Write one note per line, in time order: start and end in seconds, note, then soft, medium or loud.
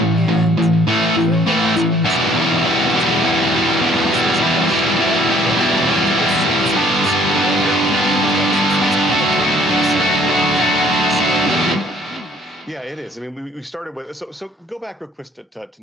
0.00 0.25 A2 medium
0.00 0.25 E3 medium
0.29 0.55 A2 medium
0.29 0.55 E3 medium
0.58 0.84 A2 medium
0.58 0.84 E3 medium
0.87 1.14 A2 medium
0.87 1.15 E3 loud
0.87 1.15 A3 loud
1.16 1.43 A2 medium
1.16 1.43 E3 medium
1.46 1.74 A2 medium
1.46 1.74 E3 loud
1.46 1.74 A3 loud
1.76 2.02 A2 medium
1.76 2.02 E3 medium
2.04 2.33 E2 medium
2.04 2.33 B2 medium
2.04 2.35 E3 medium
2.04 2.35 G3 medium
2.04 2.36 E4 medium
2.04 2.36 G4 loud
2.34 2.63 E2 medium
2.34 2.63 B2 medium
2.34 2.64 E3 medium
2.34 2.64 G3 medium
2.34 2.65 E4 medium
2.34 2.65 G4 medium
2.63 2.92 E2 medium
2.63 2.92 B2 medium
2.63 2.93 E3 medium
2.63 2.94 G3 medium
2.63 2.94 E4 medium
2.63 2.95 G4 medium
2.93 3.22 E2 medium
2.93 3.23 B2 medium
2.93 3.23 E3 medium
2.93 3.24 G3 medium
2.93 3.24 E4 medium
2.93 3.25 G4 medium
3.23 3.51 E2 medium
3.23 3.52 B2 loud
3.23 3.53 E3 medium
3.23 3.54 G3 medium
3.23 3.54 E4 loud
3.23 3.55 G4 loud
3.53 3.80 E2 medium
3.53 3.80 B2 medium
3.53 3.81 E3 medium
3.53 3.83 G3 medium
3.53 3.82 E4 medium
3.53 3.83 G4 medium
3.81 4.09 E2 medium
3.81 4.10 B2 medium
3.81 4.11 E3 medium
3.81 4.12 G3 medium
3.81 4.12 E4 medium
3.81 4.13 G4 medium
4.10 4.39 E2 medium
4.10 4.40 B2 medium
4.10 4.40 E3 medium
4.10 4.41 G3 medium
4.10 4.41 E4 medium
4.10 4.43 G4 medium
4.40 4.68 E2 medium
4.40 4.69 B2 medium
4.40 4.69 E3 medium
4.40 4.71 G3 medium
4.40 4.70 E4 loud
4.40 4.71 G4 medium
4.69 4.98 E2 medium
4.69 4.98 B2 medium
4.69 4.99 E3 medium
4.69 5.00 G3 medium
4.69 5.00 E4 medium
4.69 5.01 G4 medium
4.99 5.28 E2 medium
4.99 5.29 B2 medium
4.99 5.29 E3 medium
4.99 5.30 G3 medium
4.99 5.30 E4 medium
4.99 5.31 G4 medium
5.29 5.57 E2 medium
5.29 5.57 B2 medium
5.29 5.58 E3 medium
5.29 5.58 G3 medium
5.29 5.59 E4 medium
5.29 5.59 G4 medium
5.58 5.86 E2 medium
5.58 5.87 B2 loud
5.58 5.87 E3 loud
5.58 5.88 G3 loud
5.58 5.88 E4 medium
5.58 5.89 G4 loud
5.87 6.15 E2 medium
5.87 6.16 B2 medium
5.87 6.16 E3 medium
5.87 6.17 G3 medium
5.87 6.17 E4 loud
5.87 6.17 G4 medium
6.16 6.44 E2 medium
6.16 6.44 B2 medium
6.16 6.45 E3 medium
6.16 6.45 G3 medium
6.16 6.46 E4 medium
6.16 6.46 G4 loud
6.45 6.74 E2 medium
6.45 6.74 B2 medium
6.45 6.74 E3 medium
6.45 6.74 G3 medium
6.45 6.75 E4 medium
6.45 6.75 G4 loud
6.75 7.04 G2 medium
6.75 7.04 D3 medium
6.75 7.05 G3 medium
6.75 7.05 B3 loud
6.75 7.07 D4 loud
6.75 7.06 G4 loud
7.05 7.33 G2 medium
7.05 7.33 D3 medium
7.05 7.34 G3 medium
7.05 7.34 B3 medium
7.05 7.35 D4 medium
7.05 7.35 G4 medium
7.34 7.62 G2 medium
7.34 7.63 D3 medium
7.34 7.63 G3 medium
7.34 7.64 B3 medium
7.34 7.65 D4 medium
7.34 7.64 G4 medium
7.63 7.91 G2 medium
7.63 7.91 D3 medium
7.63 7.92 G3 medium
7.63 7.92 B3 loud
7.63 7.94 D4 medium
7.63 7.94 G4 medium
7.92 8.21 G2 medium
7.92 8.22 D3 loud
7.92 8.22 G3 loud
7.92 8.22 B3 loud
7.92 8.24 D4 loud
7.92 8.23 G4 loud
8.22 8.50 G2 medium
8.22 8.51 D3 medium
8.22 8.51 G3 medium
8.22 8.52 B3 medium
8.22 8.53 D4 medium
8.22 8.52 G4 medium
8.51 8.80 G2 medium
8.51 8.81 D3 medium
8.51 8.81 G3 medium
8.51 8.82 B3 medium
8.51 8.82 D4 medium
8.51 8.83 G4 medium
8.81 9.09 G2 medium
8.81 9.09 D3 medium
8.81 9.10 G3 medium
8.81 9.10 B3 loud
8.81 9.11 D4 medium
8.81 9.11 G4 medium
9.10 9.39 D3 loud
9.10 9.39 F#3 loud
9.10 9.40 A3 loud
9.10 9.40 D4 loud
9.10 9.41 F#4 medium
9.40 9.68 D3 medium
9.40 9.69 F#3 medium
9.40 9.70 A3 medium
9.40 9.70 D4 loud
9.40 9.70 F#4 medium
9.69 9.98 D3 medium
9.69 9.98 F#3 medium
9.69 9.99 A3 medium
9.69 9.99 D4 loud
9.69 10.00 F#4 medium
9.99 10.27 D3 medium
9.99 10.28 F#3 medium
9.99 10.28 A3 medium
9.99 10.29 D4 medium
9.99 10.29 F#4 loud
10.29 10.57 D3 loud
10.29 10.57 F#3 loud
10.29 10.58 A3 loud
10.29 10.58 D4 loud
10.29 10.59 F#4 loud
10.58 10.87 D3 medium
10.58 10.88 F#3 medium
10.58 10.89 A3 medium
10.58 10.89 D4 medium
10.58 10.90 F#4 medium
10.89 11.16 D3 medium
10.89 11.17 F#3 medium
10.89 11.17 A3 medium
10.89 11.18 D4 loud
10.89 11.19 F#4 medium
11.18 11.45 D3 medium
11.18 11.45 F#3 medium
11.18 11.46 A3 medium
11.18 11.46 D4 loud
11.18 11.46 F#4 medium
11.47 11.71 E2 loud
11.47 11.70 B2 loud
11.47 11.71 E3 loud
11.47 11.71 G3 loud
11.47 11.71 B3 loud
11.47 11.71 G4 loud